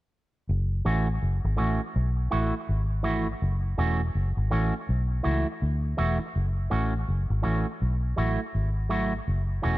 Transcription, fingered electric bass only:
0.49 F#1
0.86 A1
1.23 F#1
1.45 G#1
1.60 A1
1.96 B1
2.33 A1
2.69 G#1
3.42 F#1
3.78 E1
4.15 F#1
4.37 G#1
4.52 A1
4.89 B1
5.26 C#2
5.62 D2
5.99 E1
6.36 F#1
6.72 A1
7.08 F#1
7.30 G#1
7.45 A1
7.82 B1
8.18 A1
8.55 G#1
9.28 F#1
9.65 E1

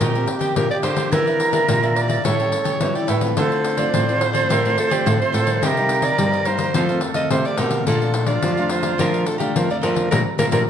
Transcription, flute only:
0.01 G4
1.12 A#4
2.25 A4
3.37 C5
5.63 C5
5.67 A#4
6.74 A4 C5
7.31 G4
7.87 F4
10.12 A#4
10.39 A#4
10.52 A#4

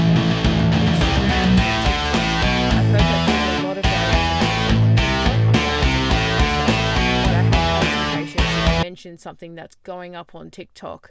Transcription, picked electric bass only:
Already playing: A1
0.17 A1
0.44 D2
0.74 D2
1.01 C2
1.30 B1
1.57 A1
1.86 D2
2.15 A1
2.42 B1
2.71 A1
2.99 E2
3.28 D2
3.84 A1
4.13 E2
4.41 A1
4.69 A1
4.98 C2
5.26 A1
5.54 D2
5.82 C2
6.11 A1
6.39 D2
6.68 A1
6.96 B1
7.25 A1
7.53 E2
7.82 D2
8.39 A1
8.66 E2

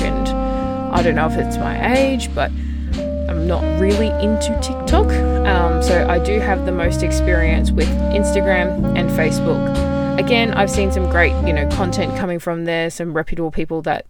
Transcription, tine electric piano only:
Already playing: F3 G3 A#3 D4
0.95 A#3 C4 D4
2.88 F3 G#3
2.95 C4 D5
4.82 F3 G#3
4.89 B3
4.93 D#4
7.47 D#3 G3 A#3 D4
8.77 C#3 G3 A#3 E4
11.36 C3 F3 G#3
11.41 D4

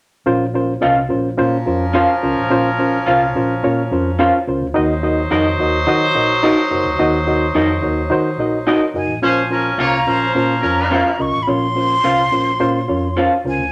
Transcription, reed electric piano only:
0.26 A#2 C#4 F4 A#4 C5
0.54 C#4 F4 A#4 C5
0.81 C#4 F4 A#4 D#5
1.09 C#4 F4 A#4 C5
1.38 C#4 F4 A#4 C5
1.66 C#4 F4 A#4 C5
1.94 C#4 F4 A#4 C5
2.23 C#4 F4 A#4 C5
2.50 A#2 C#4 F4 A#4 C5
2.78 C#4 F4 A#4 C5
3.07 C#4 F4 A#4 C5
3.35 C#4 F4 A#4 C5
3.63 C#4 F4 A#4 C#5
3.92 C#4 F4 A#4 C5
4.19 C#4 F4 A#4 C5
4.47 C#4 F4 A#4 C5
4.74 D#3 D#4 F#4 A#4 D#5
5.03 D#4 F#4 A#4 D#5
5.31 D#4 F#4 A#4 D#5
5.60 D#4 F#4 A#4 D#5
5.87 D#4 F#4 A#4 D#5
6.15 D#4 F#4 A#4 D#5
6.43 D#4 F#4 A#4 D#5
6.70 D#4 F#4 A#4 C5
6.99 D#3 D#4 F#4 A#4 D#5
7.27 D#4 F#4 A#4 D#5
7.55 D#4 F#4 A#4 D#5
7.82 D#4 F#4 A#4 C#5
8.10 D#4 F#4 A#4 C5
8.39 D#4 F#4 A#4 D#5
8.67 D#4 F#4 A#4 D#5
8.95 D#4 F#4 A#4 D#5
9.22 A#2 C#4 F4 A#4 C5
9.50 C#4 F4 A#4 C5
9.78 C#4 F4 A#4 C5
10.06 C#4 F4 A#4 C5
10.35 C#4 F4 A#4 C5
10.62 C#4 F4 A#4 C#5
10.91 C#4 F4 A#4 C5
11.18 C#4 F4 A#4 D#5
11.47 A#2 C#4 F4 A#4 C#5
11.75 C#4 F4 A#4 C5
12.04 C#4 F4 A#4 C5
12.32 C#4 F4 A#4 C5
12.60 C#4 F4 A#4 C5
12.88 C#4 F4 A#4 C#5
13.16 C#4 F4 A#4 C5
13.45 C#4 F4 A#4 C5

